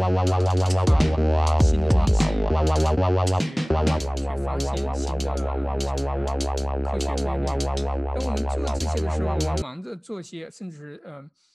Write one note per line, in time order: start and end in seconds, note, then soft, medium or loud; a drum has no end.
0.00 0.84 F#2 loud
0.27 closed hi-hat medium
0.40 closed hi-hat soft
0.46 closed hi-hat soft
0.50 closed hi-hat soft
0.57 closed hi-hat soft
0.60 closed hi-hat soft
0.66 closed hi-hat soft
0.70 shaker medium
0.87 1.15 D#2 loud
0.87 kick loud
0.87 closed hi-hat medium
1.00 snare loud
1.00 closed hi-hat soft
1.17 2.05 D#2 loud
1.47 closed hi-hat medium
1.60 kick loud
1.60 closed hi-hat medium
1.90 kick loud
1.90 cross-stick soft
1.90 shaker medium
2.07 2.48 G#1 loud
2.07 kick medium
2.07 closed hi-hat medium
2.20 snare loud
2.20 closed hi-hat medium
2.50 2.94 D#2 loud
2.67 closed hi-hat medium
2.76 closed hi-hat medium
2.80 closed hi-hat medium
2.86 closed hi-hat soft
2.97 3.38 F#2 medium
3.27 closed hi-hat medium
3.27 shaker medium
3.40 snare medium
3.40 closed hi-hat medium
3.57 snare medium
3.70 3.98 D#2 loud
3.87 snare medium
3.87 closed hi-hat medium
4.00 8.78 C#2 medium
4.00 closed hi-hat medium
4.17 closed hi-hat medium
4.60 closed hi-hat medium
4.77 closed hi-hat medium
5.07 closed hi-hat soft
5.20 closed hi-hat medium
5.37 closed hi-hat medium
5.80 closed hi-hat medium
5.98 closed hi-hat medium
6.28 closed hi-hat soft
6.41 closed hi-hat medium
6.57 closed hi-hat medium
7.00 closed hi-hat medium
7.17 closed hi-hat medium
7.47 closed hi-hat soft
7.60 closed hi-hat medium
7.77 closed hi-hat medium
8.20 closed hi-hat medium
8.37 closed hi-hat medium
8.67 closed hi-hat soft
8.80 9.62 D#2 medium
8.80 closed hi-hat medium
8.97 closed hi-hat medium
9.40 closed hi-hat medium
9.57 closed hi-hat medium